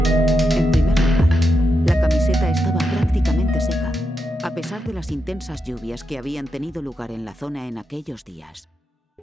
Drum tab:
HH |x-xxx-x-x---x---|x-x-x-x-x---x---|x-x-x-x-x---x---|x-x-x-x-x---x---|
SD |--------o--r----|--------o-------|--------o-------|--------o-------|
BD |------o---o-----|o---------o-----|----------o-o---|o---------o-----|

HH |x-xxx-x-x-------|
SD |--------o--r----|
BD |------o---o-----|